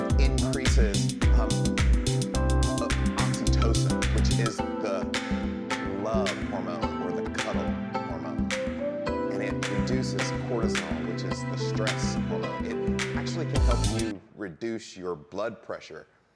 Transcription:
0.10 C2 G3 C4 D4 G4 B4, kick, closed hi-hat, high conga
0.25 B3, closed hi-hat
0.38 C3 C4, open hi-hat
0.53 E4, muted fingered electric bass stroke, closed hi-hat, high conga
0.66 C2 G4, kick, clap, closed hi-hat
0.81 G3, low conga
0.94 C3 B3, open hi-hat, high conga, low conga
1.09 C4, closed hi-hat
1.21 C2 C4 D4 E4 G4 B4, kick, clap, closed hi-hat
1.37 G4, high conga
1.50 C3 G3, open hi-hat
1.65 B3, muted fingered electric bass stroke, closed hi-hat, low conga
1.78 C2 E4, kick, clap, closed hi-hat, high woodblock
1.93 E4, closed hi-hat, high conga
2.06 C3 G4, open hi-hat
2.21 G3, closed hi-hat
2.34 C2 G3 C4 D4 E4 G4 C5, closed hi-hat, high conga
2.49 B3, closed hi-hat
2.62 C3 C4, open hi-hat
2.77 E4, muted fingered electric bass stroke, closed hi-hat, high conga
2.90 C2 G4, clap, closed hi-hat
3.05 G3, closed hi-hat, low conga
3.18 C3 B3, clap, open hi-hat, high conga, low conga
3.34 C4, closed hi-hat
3.47 C2 E4, closed hi-hat
3.62 G4, high conga, high woodblock
3.75 C3 E4, open hi-hat
3.90 G3 C4 D4 E4 G4 B4, muted fingered electric bass stroke, closed hi-hat, low conga
4.03 C2 B3, clap, closed hi-hat
4.18 G3, closed hi-hat, high conga
4.31 C3 G3, open hi-hat
4.46 G4, closed hi-hat, high woodblock
4.58 A3 C4 E4 G4 A4 B4, high conga
5.01 muted clean electric guitar stroke, high conga
5.14 C4 G4 A4, clap
5.31 low conga
5.43 high conga, low conga
5.71 C4 G4 A4, clap
5.85 high conga
5.99 muted clean electric guitar stroke
6.14 G4, low conga
6.28 clap
6.42 high conga
6.55 muted clean electric guitar stroke
6.82 C4 G4 A4, high conga
7.11 A4
7.26 muted clean electric guitar stroke, high conga
7.38 C4 G4 A4, clap
7.54 low conga
7.67 high conga, low conga
7.94 C4 G4 A4
8.10 high conga
8.23 muted clean electric guitar stroke
8.38 low conga
8.51 C5, clap
8.67 high conga
8.79 D5, muted clean electric guitar stroke
9.06 C3 C4 D4 E4 G4 B4, high conga
9.50 muted clean electric guitar stroke, high conga
9.63 C4 E4 B4, clap
9.78 low conga
9.92 high conga, low conga
10.19 C4 E4 B4, clap
10.34 high conga
10.48 muted clean electric guitar stroke
10.62 G4, low conga
10.76 clap
10.91 high conga
11.04 muted clean electric guitar stroke
11.31 C4 E4 B4, high conga
11.60 A4
11.74 muted clean electric guitar stroke, high conga
11.87 C4 E4 G4, clap
12.03 low conga
12.16 high conga, low conga
12.30 A4
12.43 C4 E4 B4
12.60 high conga
12.71 G4, muted clean electric guitar stroke
12.87 low conga
13.00 clap
13.14 high conga
13.28 muted clean electric guitar stroke
13.55 A1 A3 C4 E4 G4 A4 B4 G5 A5 E6, kick, closed hi-hat, crash, high conga
13.71 closed hi-hat, high woodblock
13.84 A2, open hi-hat
13.99 muted fingered electric bass stroke, closed hi-hat, high conga

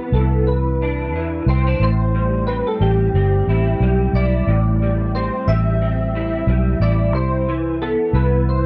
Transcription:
Already playing: C3 E3 B3 D4 B4
0.12 C2 E3 A4
0.47 B4
0.82 D4
1.13 E2 E3
1.46 C2 C4 C5
1.67 D4
1.80 A1 A2 C5
2.15 G3
2.47 C4 B4
2.67 A4
2.81 A1 G3 G4
3.14 G1 C4
3.47 A1 E4
3.80 B1 G3
4.13 B1 E4 D5
4.47 A1 A2
4.82 G3
5.15 C4 C5
5.48 A1 G3 E5
5.82 C4
6.15 E4
6.47 B1 G3
6.80 A1 E4 D5
7.13 C2 C5
7.49 E3
7.82 B3 A4
8.13 C2 E3 B4
8.49 C5

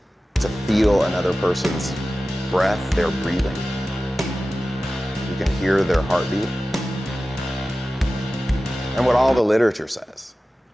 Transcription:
0.36 C2, kick, crash
0.68 C2, crash
0.84 kick
1.00 C2, crash
1.32 C2, crash
1.64 C2, snare, crash
1.96 C2, crash
2.28 C2, crash
2.60 C2, snare, crash
2.91 C2, kick, crash
3.23 C2, crash
3.39 kick
3.55 C2, crash
3.87 C2, crash
4.19 C2, snare, crash
4.51 C2, crash
4.83 C2, crash
5.15 C2, snare, crash
5.46 C2, kick, crash
5.78 C2, crash
5.94 kick
6.10 C2, crash
6.42 C2, crash
6.74 C2, snare, crash
7.06 C2, crash
7.37 C2, crash
7.69 C2, crash
8.01 C2, kick, crash
8.33 C2, crash
8.49 kick
8.65 C2, crash
8.97 C2, crash
9.28 C2, high tom

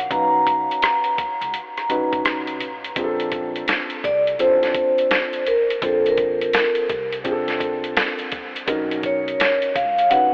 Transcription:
0.10 B1 C#4 D#4 F#4 B4 A#5, kick, closed hi-hat
0.47 kick, closed hi-hat
0.71 closed hi-hat
0.82 cross-stick, closed hi-hat
1.04 closed hi-hat
1.18 kick, closed hi-hat
1.41 C#2, closed hi-hat
1.54 closed hi-hat
1.77 cross-stick, closed hi-hat
1.89 A#1 C#4 D#4 F#4 B4, closed hi-hat
2.13 B1, kick, closed hi-hat
2.25 C#2, cross-stick, closed hi-hat
2.47 closed hi-hat
2.60 A1, closed hi-hat
2.84 closed hi-hat
2.96 A#1 C4 D4 F4 G#4, kick, closed hi-hat
3.04 A4
3.20 closed hi-hat
3.32 kick, closed hi-hat
3.56 closed hi-hat
3.68 snare, closed hi-hat
3.90 closed hi-hat
4.04 C2 D5, kick, closed hi-hat
4.27 closed hi-hat
4.39 A1 C4 D4 F4 A4 C5, closed hi-hat
4.63 snare, closed hi-hat
4.75 kick, closed hi-hat
4.98 closed hi-hat
5.11 snare, closed hi-hat
5.33 closed hi-hat
5.47 A#4, closed hi-hat
5.70 closed hi-hat
5.82 A#1 C4 D4 F4 A4 C5, kick, closed hi-hat
6.06 A#4, closed hi-hat
6.17 kick, closed hi-hat
6.41 closed hi-hat
6.53 snare, closed hi-hat
6.75 closed hi-hat
6.89 C2, kick, closed hi-hat
7.13 closed hi-hat
7.24 C4 D4 F4 G#4, kick, closed hi-hat
7.32 A4
7.48 snare, closed hi-hat
7.60 kick, closed hi-hat
7.84 closed hi-hat
7.97 snare, closed hi-hat
8.19 closed hi-hat
8.32 kick, closed hi-hat
8.56 closed hi-hat
8.67 B1 C#4 D#4 F#4 A#4, kick, closed hi-hat
8.91 closed hi-hat
9.03 C#5, kick, closed hi-hat
9.28 closed hi-hat
9.40 snare, closed hi-hat
9.62 closed hi-hat
9.76 C#2 F5, kick, closed hi-hat
9.98 closed hi-hat
10.10 A#1 C#4 D#4 F#4 B4 F#5, closed hi-hat

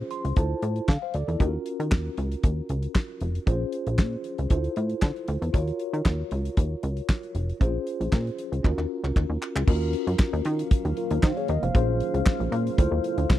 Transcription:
Already playing: C#4 F4 G#4 C5
0.11 C6, closed hi-hat
0.25 C#2, closed hi-hat
0.36 D2 E4 F4 A4 C5 A5, kick, closed hi-hat
0.62 A2, closed hi-hat
0.76 closed hi-hat
0.88 D3 F5, kick, snare, clap
1.02 C5 F5
1.14 D2 A4 D5, closed hi-hat
1.28 E2 E4 A4, closed hi-hat
1.39 D#2 C#4 F4 F#4 A#4, kick, closed hi-hat
1.66 closed hi-hat
1.80 D#3, closed hi-hat
1.91 D#2, kick, snare, clap
2.17 C#2, closed hi-hat
2.32 closed hi-hat
2.43 D#2, kick, closed hi-hat
2.69 C#2, closed hi-hat
2.83 closed hi-hat
2.95 kick, snare, clap
3.21 F1, closed hi-hat
3.35 closed hi-hat
3.46 A#1 C#4 F4 G#4 C5, kick, closed hi-hat
3.72 closed hi-hat
3.87 A#1, closed hi-hat
3.98 A#2, kick, snare, clap
4.24 closed hi-hat
4.38 C#2, closed hi-hat
4.50 D2 E4 F4 A4 C5, kick, closed hi-hat
4.64 closed hi-hat
4.76 A2, closed hi-hat
4.90 closed hi-hat
5.02 D3, kick, snare, clap
5.16 closed hi-hat
5.28 D2, closed hi-hat
5.42 E2, closed hi-hat
5.53 D#2 F4 F#4 A#4 C#5, kick, closed hi-hat
5.68 closed hi-hat
5.80 closed hi-hat
5.93 D#3, closed hi-hat
6.05 D#2, kick, snare, clap
6.31 C#2, closed hi-hat
6.45 closed hi-hat
6.57 D#2, kick, closed hi-hat
6.83 C#2, closed hi-hat
6.97 closed hi-hat
7.09 kick, snare, clap
7.23 closed hi-hat
7.35 F1, closed hi-hat
7.50 closed hi-hat
7.60 A#1 C#4 F4 G#4 C5, kick, closed hi-hat
7.87 closed hi-hat
8.00 A#1, closed hi-hat
8.12 A#2, kick, snare, clap
8.27 closed hi-hat
8.38 closed hi-hat
8.52 C#2, closed hi-hat
8.63 D#2 C#4 F4 F#4 A#4, kick, clap
8.78 D#2, clap
9.04 C#2, clap
9.16 D#2, kick, clap
9.29 D#2
9.42 clap
9.56 C#2, clap
9.67 D#2 D#3 F#3 A#3 C#4 F4 F#4 A#4 F5, kick, crash
9.81 closed hi-hat
9.93 closed hi-hat
10.07 F#2, closed hi-hat
10.19 kick, snare, clap
10.33 D#2, closed hi-hat
10.45 D#3, closed hi-hat
10.59 closed hi-hat
10.71 kick, closed hi-hat
10.85 D#2, closed hi-hat
10.97 F4 A#4, closed hi-hat
11.11 D#2, closed hi-hat
11.23 D#3 F#4 C5, kick, snare, clap
11.37 G#4 C#5, closed hi-hat
11.48 D#2 A#4 D#5, closed hi-hat
11.62 F1 C5 F5, closed hi-hat
11.74 A#1 C#4 F4 G#4 C5, kick, closed hi-hat
12.00 closed hi-hat
12.14 C#2, closed hi-hat
12.26 kick, snare, clap
12.40 A#1, closed hi-hat
12.52 A#2, closed hi-hat
12.67 closed hi-hat
12.78 D2 E4 F4 A4 C5, kick, closed hi-hat
12.91 D#2
13.04 closed hi-hat
13.18 D2, closed hi-hat
13.30 C2, kick, snare, clap

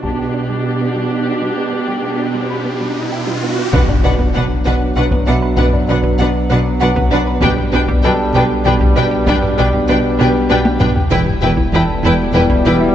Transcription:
Already playing: E5
0.03 B2 G3 D4 G4 A5, taiko, riser
0.19 G4
0.34 D4
0.50 G3
0.81 B3
0.96 G3
1.27 G4
1.42 G3
1.58 B3
1.73 B3
1.87 G3 G4 G5
2.04 G4
2.20 D4
2.35 G3
2.50 B5
2.65 B3
2.81 G3
3.12 G4
3.27 G3
3.43 B3
3.58 B3
3.73 B1 B2 F#3 B3 D4 B4 F#5, taiko, impact
3.88 D4, taiko low-mid
4.04 B1 B2 D4 B4 F#5
4.19 B3, taiko
4.34 B1 B2 D4 B4 F#5
4.65 B1 B2 B3 D4 F#4 B4 F#5
4.96 B1 B2 D4 F#4 B4 F#5
5.11 B3, taiko
5.27 B1 B2 D4 B4 E5 F#5
5.42 B4
5.57 B1 B2 B3 D4 B4 F#5, taiko
5.73 D4, taiko low-mid
5.88 B1 B2 D4 B4 F#5
6.04 B3, taiko
6.19 B1 B2 D4 B4 F#5
6.50 B1 B2 B3 D4 B4 F#5
6.80 B1 B2 D4 F#4 B4 F#5
6.96 B3, taiko
7.11 B1 B2 D4 B4 F#5
7.27 B4
7.41 B1 B2 G3 B3 D4 B4 G5, taiko
7.57 B3, taiko low-mid
7.72 B1 B2 B3 D4 B4 G5
7.88 G3, taiko
8.03 B1 B2 D4 A4 B4 G5
8.34 B1 B2 G3 D4 B4 G5
8.65 B1 B2 D4 B4 G5
8.81 G3, taiko
8.96 B1 B2 B3 D4 B4 G5
9.11 G4
9.27 B1 B2 G3 D4 B4 G5, taiko
9.42 B3, taiko low-mid
9.58 B1 B2 B3 D4 B4 G5
9.73 G3, taiko
9.88 B1 B2 D4 B4 G5
10.18 B1 B2 G3 D4 G4 B4 G5
10.49 B1 B2 D4 B4 G5
10.65 G3, taiko high
10.80 B1 B2 B3 D4 B4 G5, taiko low-mid
10.96 G4, taiko low
11.11 E1 E2 B2 E3 G3 B3 E4 B4 G5, taiko
11.26 G3, taiko low-mid
11.42 E1 E2 G3 E4 B4 G5
11.57 E3, taiko
11.73 E1 E2 E4 A4 B4 G5
12.03 E1 E2 E3 E4 B4 G5
12.34 E1 E2 B3 E4 B4 D5 G5
12.50 E3, taiko
12.65 E1 E2 G3 E4 B4 G5
12.81 E4

